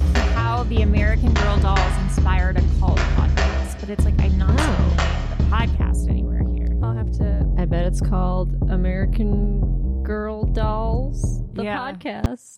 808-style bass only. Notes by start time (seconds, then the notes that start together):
Already playing: A#1
0.36 A#2
0.56 A#1
0.77 A#1
0.97 F#1
1.27 F#1
1.57 F#1
2.18 F#1
2.38 A#1
2.48 F#1
2.58 F1
2.88 F1
3.08 F#1
3.18 F1
3.38 C2
3.99 F1
4.19 D#1
4.39 A#1
4.49 D#1
4.79 D#1
5.40 D#1
5.60 D#1
5.80 A#1
6.10 A#1
6.40 A#1
6.80 A#2
7.01 A#1
7.21 A#1
7.41 F#1
7.71 F#1
8.01 F#1
8.62 F#1
8.82 A#1
8.92 F#1
9.02 F1
9.32 F1
9.52 F#1
9.62 F1
9.82 C2
10.43 F1
10.63 D#1
10.83 A#1
10.93 D#1
11.23 D#1